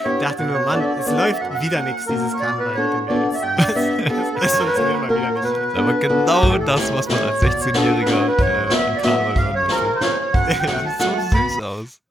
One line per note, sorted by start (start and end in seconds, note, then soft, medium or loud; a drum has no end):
0.04 0.23 B3 medium
0.04 0.23 D4 soft
0.04 0.23 E4 soft
0.04 0.23 G4 medium
0.04 0.29 C#5 medium
0.29 0.33 D5 medium
0.38 0.64 B2 medium
0.38 0.57 F#5 medium
0.54 0.72 C#5 medium
0.71 0.91 B3 soft
0.71 0.91 D4 soft
0.71 0.91 F#4 soft
0.71 0.91 A4 medium
0.71 0.79 D5 medium
0.80 0.98 D5 medium
0.80 0.86 E5 medium
0.98 1.06 C#5 medium
1.06 1.24 B3 medium
1.06 1.24 D4 soft
1.06 1.24 F#4 soft
1.06 1.24 A4 medium
1.06 1.33 D5 medium
1.33 1.41 E5 medium
1.41 1.67 F#2 soft
1.41 1.47 F#5 medium
1.50 1.57 E5 medium
1.55 2.04 F#5 medium
1.75 1.92 A#3 soft
1.75 1.92 C#4 soft
1.75 1.92 F#4 soft
1.75 1.92 A#4 soft
2.07 2.26 A#3 soft
2.07 2.26 C#4 soft
2.07 2.26 F#4 soft
2.07 2.34 A#4 medium
2.07 2.26 A#4 medium
2.33 2.42 C#5 medium
2.40 2.68 B2 soft
2.40 2.60 D5 medium
2.59 2.77 B4 medium
2.74 2.94 B3 soft
2.74 2.94 D4 soft
2.74 2.94 F#4 soft
2.74 2.94 A4 medium
2.74 2.99 C#5 medium
3.08 3.28 B3 medium
3.08 3.27 D4 soft
3.08 3.28 F#4 soft
3.08 3.28 A4 medium
3.08 3.35 D5 medium
3.34 3.43 E5 medium
3.42 3.68 G2 soft
3.42 3.61 G5 medium
3.59 3.77 D5 medium
3.75 3.94 B3 medium
3.75 3.94 D4 soft
3.75 3.94 G4 soft
3.75 3.94 B4 medium
3.75 4.00 E5 medium
4.09 4.28 B3 soft
4.09 4.27 D4 soft
4.09 4.28 G4 medium
4.09 4.36 A4 medium
4.09 4.28 B4 medium
4.35 4.43 B4 medium
4.42 4.68 F#2 medium
4.42 4.61 C#5 medium
4.60 4.69 A#4 medium
4.67 4.76 B4 medium
4.75 4.94 A#3 soft
4.75 4.94 C#4 soft
4.75 4.95 F#4 medium
4.75 4.94 A#4 soft
4.75 4.92 C#5 medium
4.93 5.01 B4 medium
5.09 5.27 A#3 medium
5.09 5.27 C#4 soft
5.09 5.27 F#4 soft
5.09 5.36 A#4 medium
5.09 5.27 A#4 medium
5.35 5.44 C#5 medium
5.42 5.68 B2 medium
5.42 6.24 B4 medium
5.76 5.94 B3 medium
5.76 5.94 D4 soft
5.76 5.94 F#4 medium
5.76 5.94 A4 medium
6.09 6.28 B3 medium
6.09 6.28 D4 medium
6.09 6.28 F#4 medium
6.09 6.28 A4 medium
6.32 6.47 G4 medium
6.43 6.69 A2 medium
6.43 kick medium
6.43 closed hi-hat soft
6.48 6.57 G4 medium
6.48 6.53 A4 medium
6.59 6.70 A4 medium
6.71 6.78 A4 medium
6.76 6.95 A3 medium
6.76 6.94 C#4 soft
6.76 6.94 E4 soft
6.76 6.94 G4 medium
6.76 7.02 C#5 medium
6.76 snare medium
6.76 closed hi-hat soft
7.06 7.26 A3 medium
7.06 7.27 C#4 soft
7.06 7.26 E4 medium
7.06 7.27 G4 medium
7.06 7.09 B4 medium
7.06 snare medium
7.06 closed hi-hat soft
7.13 7.45 C#5 medium
7.42 7.67 B2 medium
7.42 7.61 D5 medium
7.42 kick medium
7.42 closed hi-hat soft
7.61 7.76 C#5 medium
7.74 7.92 B3 medium
7.74 7.92 C#4 soft
7.74 7.92 D4 medium
7.74 7.92 F#4 medium
7.74 8.01 A4 medium
7.74 snare medium
7.74 closed hi-hat soft
8.02 8.09 B4 medium
8.06 8.23 B3 medium
8.06 8.24 C#4 soft
8.06 8.24 D4 medium
8.06 8.24 F#4 medium
8.06 snare medium
8.06 closed hi-hat soft
8.11 8.27 C#5 medium
8.27 8.42 B4 medium
8.38 8.63 F#2 medium
8.38 8.64 C#5 medium
8.38 kick medium
8.38 closed hi-hat soft
8.65 8.73 C#5 medium
8.70 8.88 F#3 medium
8.70 8.88 B3 soft
8.70 8.88 C#4 soft
8.70 8.88 F#4 medium
8.70 8.98 E5 medium
8.70 snare medium
8.70 closed hi-hat soft
8.96 9.04 D5 medium
9.03 9.21 F#3 medium
9.03 9.21 B3 medium
9.03 9.21 C#4 medium
9.03 9.21 F#4 medium
9.03 9.38 E5 medium
9.03 snare medium
9.03 closed hi-hat soft
9.36 9.61 C#3 medium
9.36 9.54 F5 medium
9.36 kick medium
9.36 closed hi-hat soft
9.55 9.70 C#5 medium
9.68 9.86 F3 medium
9.68 9.86 G#3 medium
9.68 9.86 C#4 medium
9.68 9.86 F4 medium
9.68 9.94 A#4 medium
9.68 snare medium
9.68 closed hi-hat soft
9.95 9.98 A#4 medium
9.95 10.02 C5 medium
10.01 10.18 F3 medium
10.01 10.18 G#3 soft
10.01 10.19 C#4 medium
10.01 10.18 F4 medium
10.01 10.18 C#5 medium
10.01 snare medium
10.01 closed hi-hat soft
10.20 10.34 C#5 medium
10.33 10.59 F#2 medium
10.33 10.60 F#5 medium
10.33 kick medium
10.33 closed hi-hat soft
10.60 10.67 G5 medium
10.67 10.84 F#3 soft
10.67 10.84 A3 soft
10.67 10.84 C#4 soft
10.67 10.84 F#4 medium
10.67 10.85 F#5 medium
10.67 snare medium
10.67 closed hi-hat soft
10.85 11.01 A5 medium
10.99 11.17 F#3 medium
10.99 11.17 A3 soft
10.99 11.17 C#4 medium
10.99 11.17 F#4 medium
10.99 11.17 F#5 medium
10.99 snare medium
10.99 closed hi-hat medium
11.18 11.33 A5 medium
11.32 11.57 B2 medium
11.32 11.49 B5 loud
11.32 kick medium
11.32 closed hi-hat soft
11.51 11.59 B5 medium